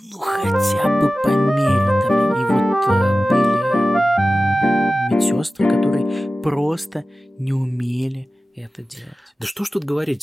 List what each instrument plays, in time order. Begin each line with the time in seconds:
0.24 accordion G4
0.43 hollow-body jazz guitar G2, accordion A#4
0.54 accordion C5
0.83 hollow-body jazz guitar G3 A#3 D4 G4, accordion D5
1.16 accordion C5
1.26 hollow-body jazz guitar G3 A#3 D4 G4, accordion D5
1.47 accordion D#5
1.65 hollow-body jazz guitar G2, accordion D5
1.88 accordion C5
2.09 hollow-body jazz guitar G3 A#3 D4 G4, accordion D5
2.30 accordion A#4
2.49 hollow-body jazz guitar G3 A#3 D4 G4, accordion A4
2.70 accordion G4
2.89 hollow-body jazz guitar G2, accordion A#4
3.01 accordion C5
3.30 hollow-body jazz guitar G3 A#3 D4 F4, accordion D5
3.62 accordion C5
3.71 hollow-body jazz guitar G3 A#3 D4, accordion D5
3.75 hollow-body jazz guitar F4
3.95 accordion F5
4.17 hollow-body jazz guitar G2, accordion G5
4.62 hollow-body jazz guitar G3 A#3 D4 F4
5.11 hollow-body jazz guitar G3 A#3 D4 F4
5.59 hollow-body jazz guitar G3 A#3 D4
5.65 hollow-body jazz guitar F4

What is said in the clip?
Ну, хотя бы померить давление. И вот э, были э, медсестры, которые просто не умели это делать. Да что ж тут говорить?